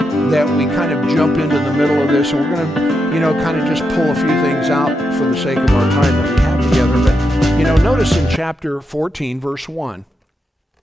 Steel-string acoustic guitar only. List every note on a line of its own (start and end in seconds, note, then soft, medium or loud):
0.00 0.11 C4 medium
0.00 0.11 F4 medium
0.00 0.10 A4 medium
0.10 0.33 G2 medium
0.10 0.33 D3 medium
0.10 0.33 G3 medium
0.10 0.32 B3 medium
0.10 0.32 D4 medium
0.10 0.31 G4 medium
0.32 0.46 G3 soft
0.32 0.46 B3 soft
0.32 0.46 D4 soft
0.32 0.45 G4 medium
0.46 0.68 G2 medium
0.46 0.69 D3 medium
0.46 0.69 G3 medium
0.46 0.69 B3 medium
0.46 0.68 D4 medium
0.46 0.67 G4 loud
0.68 0.80 G3 medium
0.68 0.81 B3 medium
0.68 0.82 D4 medium
0.68 0.81 G4 medium
0.81 1.03 G3 medium
0.81 1.04 B3 medium
0.81 1.02 D4 medium
0.81 1.01 G4 medium
1.02 1.16 G3 soft
1.02 1.16 B3 soft
1.02 1.16 D4 soft
1.02 1.16 G4 soft
1.16 1.38 G2 medium
1.16 1.38 D3 medium
1.16 1.39 G3 medium
1.16 1.39 B3 medium
1.16 1.38 D4 medium
1.16 1.37 G4 medium
1.39 1.51 G3 soft
1.39 1.51 B3 soft
1.39 1.51 D4 medium
1.39 1.51 G4 medium
1.50 1.73 G2 medium
1.50 1.73 D3 medium
1.50 1.73 G3 medium
1.50 1.74 B3 medium
1.50 1.73 D4 medium
1.50 1.72 G4 medium
1.73 1.84 G3 soft
1.73 1.85 B3 soft
1.73 1.85 D4 soft
1.73 1.85 G4 medium
1.84 2.07 G2 medium
1.84 2.07 D3 medium
1.84 2.07 G3 medium
1.84 2.08 B3 medium
1.84 2.07 D4 medium
1.84 2.07 G4 loud
2.08 2.17 G3 soft
2.08 2.19 B3 medium
2.08 2.19 D4 medium
2.08 2.20 G4 medium
2.18 2.42 G3 medium
2.18 2.42 B3 medium
2.18 2.41 D4 medium
2.18 2.40 G4 medium
2.41 2.55 G3 soft
2.41 2.55 B3 soft
2.41 2.55 D4 medium
2.41 2.54 G4 medium
2.55 2.77 G2 medium
2.55 2.78 D3 medium
2.55 2.78 G3 medium
2.55 2.78 B3 medium
2.55 2.77 D4 medium
2.55 2.76 G4 loud
2.77 2.89 G3 soft
2.77 2.91 B3 medium
2.77 2.90 D4 medium
2.77 2.90 G4 medium
2.90 3.12 F3 medium
2.90 3.13 C4 medium
2.90 3.12 F4 medium
2.90 3.11 A4 medium
3.12 3.24 C4 soft
3.12 3.24 F4 soft
3.12 3.24 A4 medium
3.24 3.46 F3 medium
3.24 3.47 C4 medium
3.24 3.47 F4 medium
3.24 3.46 A4 medium
3.47 3.59 C4 soft
3.47 3.60 F4 medium
3.47 3.60 A4 medium
3.59 3.82 F3 medium
3.59 3.82 C4 medium
3.59 3.81 F4 medium
3.59 3.80 A4 medium
3.81 3.93 C4 soft
3.81 3.93 F4 soft
3.81 3.94 A4 medium
3.93 4.16 F3 medium
3.93 4.16 C4 medium
3.93 4.15 F4 medium
3.93 4.14 A4 medium
4.15 4.28 C4 medium
4.15 4.29 F4 medium
4.15 4.28 A4 medium
4.28 4.51 F3 medium
4.28 4.51 C4 medium
4.28 4.51 F4 medium
4.28 4.49 A4 medium
4.50 4.63 C4 soft
4.50 4.63 F4 soft
4.50 4.63 A4 soft
4.63 4.86 F3 medium
4.63 4.86 C4 medium
4.63 4.85 F4 medium
4.63 4.83 A4 medium
4.85 4.98 C4 soft
4.85 4.98 F4 medium
4.85 4.98 A4 medium
4.98 5.21 F3 medium
4.98 5.21 C4 medium
4.98 5.20 F4 medium
4.98 5.19 A4 medium
5.20 5.32 C4 soft
5.20 5.32 F4 soft
5.20 5.33 A4 medium
5.32 5.55 F3 medium
5.32 5.55 C4 medium
5.32 5.55 F4 medium
5.32 5.53 A4 medium
5.54 5.69 C4 soft
5.54 5.68 F4 medium
5.54 5.67 A4 medium
5.67 5.90 G2 medium
5.67 5.90 D3 medium
5.67 5.91 G3 medium
5.67 5.91 B3 medium
5.67 5.90 D4 medium
5.67 5.89 G4 medium
5.90 6.02 G3 soft
5.90 6.02 B3 soft
5.90 6.02 D4 soft
5.90 6.02 G4 medium
6.02 6.25 G2 medium
6.02 6.25 D3 medium
6.02 6.25 G3 medium
6.02 6.25 B3 medium
6.02 6.24 D4 medium
6.02 6.23 G4 medium
6.24 6.36 G3 soft
6.24 6.37 B3 soft
6.24 6.38 D4 medium
6.24 6.37 G4 medium
6.37 6.60 G3 medium
6.37 6.60 B3 medium
6.37 6.60 D4 medium
6.37 6.59 G4 medium
6.60 6.72 G3 soft
6.60 6.72 B3 soft
6.60 6.72 D4 soft
6.60 6.73 G4 medium
6.72 6.94 G2 medium
6.72 6.95 D3 medium
6.72 6.95 G3 medium
6.72 6.95 B3 medium
6.72 6.95 D4 medium
6.72 6.94 G4 medium
6.96 7.07 G3 soft
6.96 7.08 B3 medium
6.96 7.08 D4 medium
6.96 7.08 G4 medium
7.08 7.30 G2 medium
7.08 7.30 D3 medium
7.08 7.30 G3 medium
7.08 7.31 B3 medium
7.08 7.29 D4 medium
7.08 7.29 G4 medium
7.30 7.40 G3 soft
7.30 7.41 B3 soft
7.30 7.41 D4 medium
7.30 7.41 G4 medium
7.41 7.64 G2 medium
7.41 7.64 D3 medium
7.41 7.64 G3 medium
7.41 7.63 B3 medium
7.41 7.63 D4 medium
7.41 7.62 G4 medium
7.63 7.75 G3 soft
7.63 7.75 B3 soft
7.63 7.76 D4 medium
7.63 7.76 G4 medium
7.76 7.99 G3 medium
7.76 7.99 B3 medium
7.76 7.98 D4 medium
7.76 7.97 G4 medium
7.98 8.11 G3 medium
7.98 8.12 B3 medium
7.98 8.12 D4 medium
7.98 8.11 G4 medium
8.12 8.34 G2 medium
8.12 8.34 D3 medium
8.12 8.34 G3 medium
8.12 8.35 B3 medium
8.12 8.33 D4 medium
8.12 8.32 G4 loud